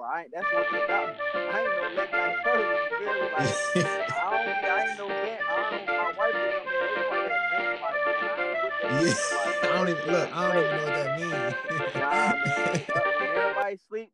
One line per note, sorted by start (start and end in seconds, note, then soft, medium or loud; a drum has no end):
0.41 0.91 D2 medium
0.41 0.85 D5 medium
0.41 high conga soft
0.41 long guiro medium
0.57 0.62 D4 medium
0.57 0.63 F4 medium
0.57 0.63 A4 medium
0.71 0.78 D4 medium
0.71 0.78 F4 medium
0.71 0.78 A4 medium
0.71 high conga medium
0.71 short guiro medium
0.88 1.05 D4 medium
0.88 1.05 F4 medium
0.88 1.05 A4 medium
0.88 1.03 F5 medium
0.88 short guiro medium
1.02 1.29 A1 medium
1.02 1.09 E5 medium
1.02 high conga soft
1.02 long guiro medium
1.19 1.31 D5 medium
1.33 1.60 D2 medium
1.33 1.51 D4 medium
1.33 1.51 F4 medium
1.33 1.52 C5 medium
1.33 1.40 D5 medium
1.33 high conga medium
1.33 short guiro medium
1.50 1.66 C5 medium
1.50 short guiro medium
1.65 2.16 D2 medium
1.65 1.80 D5 medium
1.65 high conga soft
1.65 long guiro medium
1.81 1.87 D4 medium
1.81 1.87 F4 soft
1.81 1.88 A4 medium
1.81 1.88 C5 medium
1.97 2.03 D4 medium
1.97 2.03 F4 medium
1.97 2.03 G4 medium
1.97 2.04 D5 medium
1.97 high conga medium
1.97 short guiro medium
2.12 2.29 D4 medium
2.12 2.29 F4 medium
2.12 2.29 A4 medium
2.12 2.41 F5 medium
2.12 short guiro medium
2.28 2.53 A1 loud
2.28 high conga soft
2.28 long guiro medium
2.44 2.87 D5 medium
2.58 2.84 D2 medium
2.58 2.75 D4 medium
2.58 2.75 F4 medium
2.58 2.76 A4 medium
2.58 high conga medium
2.58 short guiro medium
2.75 short guiro medium
2.90 3.40 D2 medium
2.90 2.98 A#4 medium
2.90 high conga soft
2.90 long guiro medium
3.06 3.11 D4 medium
3.06 3.11 G4 medium
3.06 3.12 A#4 medium
3.06 3.50 C5 medium
3.21 3.27 D4 medium
3.21 3.27 G4 medium
3.21 3.27 A4 medium
3.21 high conga medium
3.21 short guiro medium
3.36 3.53 D4 medium
3.36 3.53 G4 medium
3.36 3.54 A#4 medium
3.36 short guiro medium
3.52 3.78 D2 loud
3.52 3.97 D5 medium
3.52 high conga soft
3.52 long guiro medium
3.83 4.09 D2 medium
3.83 4.00 D4 medium
3.83 4.01 G4 medium
3.83 4.01 A#4 medium
3.83 high conga medium
3.83 short guiro medium
3.99 4.14 E5 medium
3.99 short guiro medium
4.14 4.65 D2 medium
4.14 4.23 F5 loud
4.14 high conga soft
4.14 long guiro medium
4.31 4.36 D4 medium
4.31 4.36 G4 soft
4.31 4.36 A4 medium
4.31 4.60 G5 medium
4.46 4.52 D4 medium
4.46 4.52 G4 medium
4.46 4.52 A#4 medium
4.46 high conga medium
4.46 short guiro medium
4.62 4.78 D4 medium
4.62 4.78 G4 medium
4.62 4.79 A#4 medium
4.62 4.92 G5 medium
4.62 short guiro medium
4.77 5.02 D2 loud
4.77 high conga soft
4.77 long guiro medium
5.08 5.33 D2 medium
5.08 5.25 D4 medium
5.08 5.25 G4 medium
5.08 5.25 A#4 medium
5.08 high conga medium
5.08 short guiro medium
5.24 short guiro medium
5.39 5.89 D2 medium
5.39 5.69 D5 medium
5.39 high conga soft
5.39 long guiro medium
5.56 5.61 D4 medium
5.56 5.61 F4 medium
5.56 5.62 A#4 medium
5.71 5.77 D4 medium
5.71 5.77 F4 medium
5.71 5.77 A#4 medium
5.71 high conga medium
5.71 short guiro medium
5.87 6.04 D4 medium
5.87 6.04 F4 medium
5.87 6.04 A4 medium
5.87 6.01 F5 medium
5.87 short guiro medium
6.02 6.27 F2 medium
6.02 6.10 E5 medium
6.02 high conga soft
6.02 long guiro medium
6.19 6.49 D5 medium
6.32 6.58 D2 medium
6.32 6.50 D4 medium
6.32 6.50 F4 medium
6.32 6.50 A#4 medium
6.32 high conga medium
6.32 short guiro medium
6.49 6.57 D5 medium
6.49 short guiro medium
6.64 7.14 D2 medium
6.64 7.09 C5 medium
6.64 high conga soft
6.64 long guiro medium
6.81 6.86 D4 medium
6.81 6.86 F4 medium
6.81 6.86 A#4 medium
6.95 7.01 D4 medium
6.95 7.01 F4 medium
6.95 7.01 A#4 medium
6.95 high conga medium
6.95 short guiro medium
7.11 7.27 D4 medium
7.11 7.28 F4 medium
7.11 7.28 G4 medium
7.11 7.21 D5 medium
7.11 short guiro medium
7.26 7.52 F2 loud
7.26 7.72 F5 medium
7.26 high conga soft
7.26 long guiro medium
7.58 7.83 D2 medium
7.58 7.75 D4 medium
7.58 7.75 F4 medium
7.58 7.75 A#4 medium
7.58 high conga medium
7.58 short guiro medium
7.74 short guiro medium
7.84 7.90 E5 medium
7.89 8.39 D2 medium
7.89 8.34 D5 medium
7.89 high conga soft
7.89 long guiro medium
8.06 8.11 D4 medium
8.06 8.11 F4 medium
8.06 8.11 A4 medium
8.20 8.26 D4 medium
8.20 8.27 F4 medium
8.20 8.27 A4 medium
8.20 high conga medium
8.20 short guiro medium
8.36 8.53 D4 medium
8.36 8.53 F4 medium
8.36 8.53 C5 medium
8.36 8.45 F5 medium
8.36 short guiro medium
8.52 8.77 A1 loud
8.52 8.67 E5 medium
8.52 high conga soft
8.52 long guiro medium
8.70 8.84 D5 medium
8.83 9.08 D2 medium
8.83 9.00 D4 medium
8.83 9.00 F4 medium
8.83 9.00 A4 medium
8.83 9.00 D5 medium
8.83 high conga medium
8.83 short guiro medium
8.99 9.17 C5 medium
8.99 short guiro medium
9.14 9.64 D2 medium
9.14 10.05 D5 medium
9.14 high conga soft
9.14 long guiro medium
9.31 9.36 D4 medium
9.31 9.36 F4 soft
9.31 9.36 A4 medium
9.45 9.51 D4 medium
9.45 9.51 F4 medium
9.45 9.52 C5 medium
9.45 high conga medium
9.45 short guiro medium
9.62 9.78 D4 medium
9.62 9.78 F4 medium
9.62 9.78 C5 medium
9.62 short guiro medium
9.76 10.01 A1 medium
9.76 high conga medium
9.76 long guiro medium
10.08 10.33 D2 medium
10.08 10.24 D4 medium
10.08 10.24 F4 medium
10.08 10.24 G4 medium
10.08 short guiro medium
10.23 low conga medium
10.23 short guiro medium
10.38 10.88 D2 medium
10.38 10.83 D5 medium
10.38 high conga soft
10.38 long guiro medium
10.54 10.60 D4 medium
10.54 10.60 F4 medium
10.54 10.60 A4 medium
10.71 10.76 D4 medium
10.71 10.76 F4 medium
10.71 10.76 G4 medium
10.71 high conga medium
10.71 short guiro medium
10.86 11.02 D4 medium
10.86 11.02 F4 medium
10.86 11.02 A4 medium
10.86 short guiro medium
10.90 10.96 F5 medium
11.01 11.26 A1 medium
11.01 11.18 E5 medium
11.01 high conga soft
11.01 long guiro medium
11.21 11.33 D5 medium
11.32 11.57 D2 medium
11.32 11.49 D4 medium
11.32 11.49 F4 medium
11.32 11.49 G4 medium
11.32 11.48 D5 medium
11.32 high conga medium
11.32 short guiro medium
11.48 11.65 C5 medium
11.48 short guiro medium
11.64 12.14 D2 loud
11.64 11.80 D5 medium
11.64 high conga soft
11.64 long guiro medium
11.79 11.84 D4 medium
11.79 11.85 F4 medium
11.79 11.85 A4 medium
11.79 11.88 C5 medium
11.95 12.00 D4 medium
11.95 12.00 F4 medium
11.95 12.00 A4 medium
11.95 12.04 D5 medium
11.95 high conga medium
11.95 short guiro medium
12.11 12.27 D4 medium
12.11 12.27 F4 medium
12.11 12.27 A4 medium
12.11 12.69 F5 medium
12.11 short guiro medium
12.26 12.51 A1 loud
12.26 high conga soft
12.26 long guiro medium
12.56 12.82 D2 medium
12.56 12.73 D4 medium
12.56 12.73 F4 medium
12.56 12.73 A4 medium
12.56 high conga medium
12.56 short guiro medium
12.72 short guiro medium
12.87 13.38 D2 loud
12.87 13.37 D5 medium
12.87 high conga soft
12.87 long guiro medium
13.05 13.10 D4 medium
13.05 13.10 G4 soft
13.05 13.10 A#4 medium
13.19 13.25 D4 medium
13.19 13.25 G4 medium
13.19 13.26 C5 medium
13.19 high conga medium
13.19 short guiro medium
13.35 13.52 D4 medium
13.35 13.52 G4 medium
13.35 13.50 A#4 medium
13.35 13.52 A#4 medium
13.35 short guiro medium
13.50 13.62 D2 loud
13.50 13.62 C5 medium
13.50 high conga soft
13.50 long guiro medium